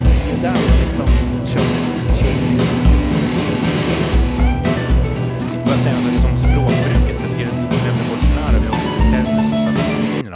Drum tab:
HH |o---o---o---o---|o---o-----------|o---o---o---o---|o---o---o---o---|
SD |---oo-------o---|----o---o-o-oooo|----o--o----o---|----o-------o---|
BD |o----o--o-------|oo----o---------|o-o---o---------|o-o---o---------|

HH |o---o---o---o---|
SD |---oo-------o---|
BD |o-o---o---------|